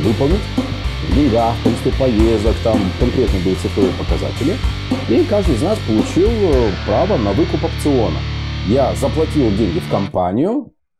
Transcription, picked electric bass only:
\new Staff \with { instrumentName = "Picked electric bass" } { \clef bass \time 4/4 \key d \minor \tempo 4 = 111 g,,8 g,,8 g,,8 c,8 d,,8 d,,8 d,,8 d,,8 | f,,8 f,,8 f,,8 f,,8 f,,8 f,,8 f,,8 g,,8 | g,,8 g,,8 g,,8 g,,8 g,,8 g,,8 g,,8 g,,8 | d,,1~ |
d,,1 | }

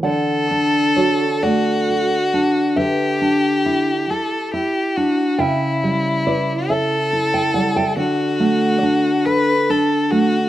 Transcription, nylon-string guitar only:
\new Staff \with { instrumentName = "Nylon-string guitar" } { \time 6/8 \key d \major \tempo 4. = 46 << { <d'' fis''>4 <a' cis''>8 <a' d''>4. | <b' e''>2~ <b' e''>8 r8 | <e'' g''>4 <b' d''>8 <cis'' e''>8. <e'' g''>16 <d'' fis''>16 <e'' g''>16 | <d'' fis''>2~ <d'' fis''>8 r8 | } \\ { d8 d'8 fis'8 a8 fis'8 d'8 | d8 d'8 e'8 g'8 e'8 d'8 | cis8 g8 e'8 a'8 e'8 g8 | d8 a8 d'8 a'8 d'8 a8 | } >> }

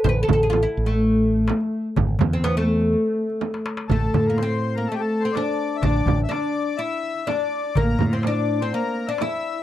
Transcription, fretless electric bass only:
\new Staff \with { instrumentName = "Fretless electric bass" } { \clef bass \time 4/4 \tempo 4 = 124 a,,8 a,,4 a,,2 r8 | gis,,8 e,2 r4. | a,,8 a,2 r4. | a,,8 a,,8 r2. |
a,,8 a,2 r4. | }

